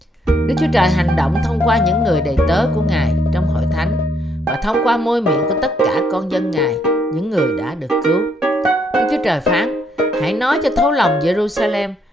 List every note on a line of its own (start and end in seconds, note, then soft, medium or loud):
0.27 2.34 D#2 medium
0.27 2.34 D#4 medium
0.27 2.34 G4 soft
0.27 2.34 A#4 medium
0.57 0.83 G5 medium
0.82 1.08 D#5 medium
1.08 1.34 G5 medium
1.35 1.59 G5 medium
1.61 1.68 F5 medium
1.70 1.76 F5 medium
1.77 1.83 F5 medium
1.84 1.91 F5 medium
1.92 1.99 F5 medium
2.01 2.07 F5 medium
2.14 2.40 D#5 medium
2.37 4.43 D#2 medium
2.37 4.44 D#4 soft
2.37 4.44 G4 soft
2.37 4.44 A#4 medium
2.37 2.50 C#5 medium
2.66 2.73 D#5 medium
2.74 2.79 D#5 soft
2.80 2.86 D#5 soft
2.87 2.94 D#5 soft
2.96 3.01 D#5 medium
3.02 3.07 D#5 soft
3.09 3.16 D#5 soft
3.18 3.25 D#5 soft
3.26 3.33 D#5 soft
3.34 3.40 D#5 soft
3.42 3.48 D#5 soft
3.49 3.55 D#5 soft
3.56 3.62 D#5 soft
3.63 3.70 D#5 soft
3.71 3.77 D#5 soft
3.78 3.85 D#5 soft
3.86 3.92 D#5 medium
3.93 3.98 D#5 soft
3.99 4.07 D#5 medium
4.47 4.73 G5 loud
4.73 5.06 D#4 medium
4.73 5.06 G4 medium
4.73 5.06 A#4 medium
4.73 5.28 G5 medium
5.26 5.59 D#4 medium
5.26 5.58 G4 medium
5.26 5.59 A#4 medium
5.26 5.34 D#5 medium
5.36 5.42 D#5 medium
5.43 5.49 D#5 medium
5.50 5.56 D#5 medium
5.57 5.64 D#5 medium
5.66 5.73 D#5 medium
5.79 5.88 D#4 medium
5.79 5.88 G4 medium
5.79 5.88 A#4 medium
5.79 6.60 C5 medium
5.94 6.17 D#4 medium
5.94 6.17 G4 medium
5.94 6.17 A#4 medium
6.31 6.63 D#4 medium
6.31 6.63 G4 medium
6.31 6.64 C#5 medium
6.58 6.84 A#4 medium
6.84 7.16 D#4 medium
6.84 7.16 G4 medium
6.84 7.16 A#4 medium
6.84 7.34 A#4 medium
7.37 7.69 D#4 medium
7.37 7.69 G4 medium
7.37 7.69 A#4 medium
7.90 7.98 D#4 medium
7.90 7.98 G4 medium
7.90 7.98 A#4 medium
8.04 8.27 D#4 medium
8.04 8.27 G4 medium
8.04 8.27 A#4 medium
8.42 8.68 D#4 medium
8.42 8.68 G4 medium
8.42 8.68 C#5 medium
8.65 8.78 F#5 loud
8.94 9.26 D#4 medium
8.94 9.26 G#4 medium
8.94 9.26 C5 medium
8.94 9.48 F#5 medium
9.46 9.78 D#4 medium
9.46 9.78 G#4 medium
9.46 9.78 C5 medium
9.46 9.98 D#5 medium
9.98 10.07 D#4 medium
9.98 10.07 G#4 soft
9.98 10.07 A#4 medium
9.98 10.74 D#5 medium
10.13 10.37 D#4 medium
10.13 10.37 G#4 medium
10.13 10.37 C5 medium
10.51 10.78 D#4 medium
10.51 10.78 G#4 medium
10.51 10.78 D#5 medium
10.77 11.02 F5 medium
11.03 11.36 F4 medium
11.03 11.36 G#4 soft
11.03 11.36 C#5 medium
11.03 11.53 F5 medium
11.56 11.84 F4 medium
11.56 11.84 G#4 medium
11.56 11.84 C#5 medium